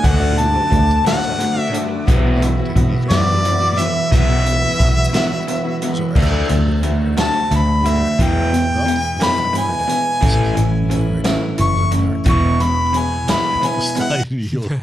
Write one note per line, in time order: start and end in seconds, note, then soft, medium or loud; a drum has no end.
0.00 0.20 D3 medium
0.00 0.20 A3 medium
0.00 0.19 D4 medium
0.00 0.19 F#4 medium
0.00 2.05 A4 medium
0.00 2.05 D5 medium
0.00 2.04 F#5 medium
0.00 2.05 D6 medium
0.00 closed hi-hat medium
0.04 0.57 D2 medium
0.04 0.41 F#5 medium
0.04 kick medium
0.20 0.54 A3 soft
0.20 0.53 D4 soft
0.20 0.52 F#4 medium
0.38 0.69 D3 medium
0.38 0.69 A3 medium
0.38 1.07 A5 medium
0.38 closed hi-hat medium
0.53 0.70 A3 soft
0.53 0.71 D4 soft
0.53 0.71 F#4 medium
0.70 0.98 D2 medium
0.70 1.05 D3 medium
0.70 1.05 A3 medium
0.70 1.05 D4 medium
0.70 1.05 F#4 medium
0.70 kick medium
0.70 closed hi-hat medium
1.06 1.23 D3 medium
1.06 1.22 A3 medium
1.06 1.22 D4 medium
1.06 1.21 F#4 medium
1.06 1.60 F#5 medium
1.06 snare loud
1.06 closed hi-hat medium
1.22 1.56 A3 soft
1.22 1.56 D4 soft
1.22 1.55 F#4 soft
1.39 1.70 D3 medium
1.39 1.70 A3 medium
1.39 closed hi-hat medium
1.56 1.73 A3 soft
1.56 1.73 D4 soft
1.56 1.73 F#4 soft
1.60 1.79 E5 medium
1.73 2.06 D3 medium
1.73 2.06 A3 medium
1.73 2.07 D4 medium
1.73 2.06 F#4 medium
1.73 closed hi-hat medium
2.05 2.60 B1 medium
2.05 2.24 B2 medium
2.05 2.25 E3 medium
2.05 2.25 B3 medium
2.05 2.24 E4 medium
2.05 6.10 F#4 medium
2.05 2.23 F#4 medium
2.05 6.10 B4 medium
2.05 6.10 E5 medium
2.05 6.10 B5 medium
2.05 kick loud
2.05 closed hi-hat medium
2.24 2.59 B3 soft
2.24 2.58 E4 soft
2.24 2.57 F#4 medium
2.42 2.73 B2 medium
2.42 2.73 E3 medium
2.42 closed hi-hat medium
2.58 2.75 B3 soft
2.58 2.76 E4 medium
2.58 2.76 F#4 medium
2.76 3.06 B2 medium
2.76 3.02 B2 medium
2.76 3.08 E3 medium
2.76 3.09 B3 medium
2.76 3.09 E4 medium
2.76 3.10 F#4 medium
2.76 kick medium
2.76 closed hi-hat medium
3.09 3.88 F#2 medium
3.09 3.27 B2 medium
3.09 3.27 E3 medium
3.09 3.27 B3 medium
3.09 3.26 E4 medium
3.09 3.25 F#4 medium
3.09 3.81 D5 medium
3.09 snare loud
3.09 closed hi-hat medium
3.26 3.61 B3 soft
3.26 3.60 E4 soft
3.26 3.59 F#4 soft
3.45 3.75 B2 medium
3.45 3.75 E3 medium
3.45 closed hi-hat medium
3.60 3.76 B3 soft
3.60 3.78 E4 soft
3.60 3.78 F#4 medium
3.77 4.08 B2 medium
3.77 4.10 E3 medium
3.77 4.11 B3 medium
3.77 4.10 E4 medium
3.77 4.11 F#4 medium
3.77 4.11 E5 loud
3.77 closed hi-hat medium
4.11 4.64 B1 medium
4.11 4.28 B2 medium
4.11 4.29 E3 medium
4.11 4.29 B3 medium
4.11 4.29 E4 medium
4.11 4.27 F#4 medium
4.11 5.78 E5 loud
4.11 kick loud
4.11 closed hi-hat medium
4.28 4.64 B3 soft
4.28 4.63 E4 soft
4.28 4.62 F#4 medium
4.46 4.77 B2 medium
4.46 4.77 E3 medium
4.46 closed hi-hat medium
4.63 4.80 B3 soft
4.63 4.80 E4 soft
4.63 4.80 F#4 medium
4.79 5.06 B1 medium
4.79 5.10 B2 medium
4.79 5.12 E3 medium
4.79 5.13 B3 medium
4.79 5.13 E4 medium
4.79 5.13 F#4 medium
4.79 kick medium
4.79 closed hi-hat medium
5.13 5.31 B2 medium
5.13 5.31 E3 medium
5.13 5.30 B3 medium
5.13 5.30 E4 loud
5.13 5.29 F#4 loud
5.13 snare loud
5.13 closed hi-hat medium
5.30 5.64 B3 soft
5.30 5.63 E4 medium
5.30 5.62 F#4 soft
5.48 5.78 B2 medium
5.48 5.78 E3 medium
5.48 closed hi-hat medium
5.64 5.81 B3 medium
5.64 5.81 E4 medium
5.64 5.81 F#4 medium
5.81 6.13 B2 medium
5.81 6.14 E3 medium
5.81 6.15 B3 medium
5.81 6.15 E4 medium
5.81 6.15 F#4 medium
5.81 closed hi-hat medium
6.15 6.42 D2 medium
6.15 6.80 D3 medium
6.15 6.82 A3 medium
6.15 6.82 D4 medium
6.15 6.83 F#4 medium
6.15 kick medium
6.15 crash loud
6.49 7.28 D2 medium
6.49 6.80 D3 medium
6.49 6.80 A3 medium
6.49 closed hi-hat medium
6.82 7.16 D3 medium
6.82 7.17 A3 medium
6.82 7.16 D4 medium
6.82 7.16 F#4 medium
6.82 closed hi-hat medium
7.17 7.86 D3 medium
7.17 7.85 A3 medium
7.17 7.84 D4 medium
7.17 7.83 F#4 medium
7.17 7.52 A5 medium
7.17 snare loud
7.17 closed hi-hat medium
7.51 8.03 D2 medium
7.51 7.82 D3 medium
7.51 7.82 A3 medium
7.51 closed hi-hat medium
7.56 7.90 B5 medium
7.84 8.16 D3 medium
7.84 8.18 A3 soft
7.84 8.18 D4 soft
7.84 8.18 F#4 medium
7.84 closed hi-hat medium
7.88 8.20 E5 medium
8.18 8.86 E2 medium
8.18 9.23 E2 medium
8.18 8.87 B2 medium
8.18 8.85 E3 medium
8.18 8.85 G#3 medium
8.18 8.86 B3 medium
8.18 8.87 E4 medium
8.18 kick medium
8.18 closed hi-hat medium
8.22 9.19 G5 medium
8.52 8.83 E2 medium
8.52 8.83 B2 medium
8.52 closed hi-hat medium
8.86 9.17 E2 medium
8.86 9.17 B2 medium
8.86 9.19 E3 medium
8.86 9.18 G#3 medium
8.86 9.18 B3 medium
8.86 9.18 E4 medium
8.86 closed hi-hat medium
9.19 9.89 E2 medium
9.19 9.88 B2 medium
9.19 9.89 E3 medium
9.19 9.88 G#3 medium
9.19 9.87 B3 medium
9.19 9.87 E4 medium
9.19 9.55 B5 medium
9.19 snare loud
9.19 closed hi-hat medium
9.53 9.85 E2 medium
9.53 9.85 B2 medium
9.53 closed hi-hat medium
9.58 10.88 G#5 medium
9.87 10.19 E2 medium
9.87 10.19 B2 medium
9.87 10.20 E3 soft
9.87 10.21 G#3 soft
9.87 10.22 B3 soft
9.87 10.21 E4 medium
9.87 closed hi-hat medium
10.21 10.49 A1 medium
10.21 10.90 A2 medium
10.21 10.88 E3 medium
10.21 10.88 A3 medium
10.21 10.89 C#4 medium
10.21 10.90 E4 medium
10.21 kick loud
10.21 closed hi-hat medium
10.55 11.35 A1 medium
10.55 10.87 A2 medium
10.55 10.87 E3 medium
10.55 closed hi-hat medium
10.89 11.21 A2 medium
10.89 11.24 E3 medium
10.89 11.23 A3 medium
10.89 11.23 C#4 medium
10.89 11.23 E4 medium
10.89 closed hi-hat medium
11.24 11.93 A2 medium
11.24 11.93 E3 medium
11.24 11.92 A3 medium
11.24 11.92 C#4 medium
11.24 11.91 E4 medium
11.24 snare loud
11.24 closed hi-hat medium
11.58 12.11 F#1 medium
11.58 11.89 A2 medium
11.58 11.89 E3 medium
11.58 11.93 C#6 medium
11.58 closed hi-hat medium
11.91 12.23 A2 medium
11.91 12.23 E3 medium
11.91 12.26 A3 soft
11.91 12.27 C#4 medium
11.91 12.26 E4 soft
11.91 closed hi-hat medium
12.25 13.30 E1 medium
12.25 12.94 E2 medium
12.25 12.94 B2 medium
12.25 12.92 E3 medium
12.25 12.93 G#3 medium
12.25 12.94 B3 medium
12.25 12.94 E4 medium
12.25 12.64 C#6 medium
12.25 kick medium
12.25 closed hi-hat medium
12.60 12.91 E2 medium
12.60 12.91 B2 medium
12.60 13.00 B5 medium
12.60 closed hi-hat medium
12.94 13.25 E2 medium
12.94 13.25 B2 medium
12.94 13.28 E3 medium
12.94 13.28 G#3 medium
12.94 13.28 B3 medium
12.94 13.28 E4 medium
12.94 closed hi-hat medium
12.98 13.34 G#5 medium
13.28 13.98 E2 soft
13.28 13.97 B2 medium
13.28 13.97 E3 medium
13.28 13.96 G#3 medium
13.28 13.96 B3 medium
13.28 13.95 E4 medium
13.28 snare loud
13.28 closed hi-hat medium
13.32 13.68 B5 medium
13.61 13.93 E2 medium
13.61 13.93 B2 medium
13.61 closed hi-hat medium
13.67 13.98 G#5 medium
13.96 14.23 E2 medium
13.96 14.23 B2 medium
13.96 14.23 E3 soft
13.96 14.23 G#3 soft
13.96 14.23 B3 soft
13.96 14.23 E4 medium
13.96 closed hi-hat medium
14.00 14.23 F#5 medium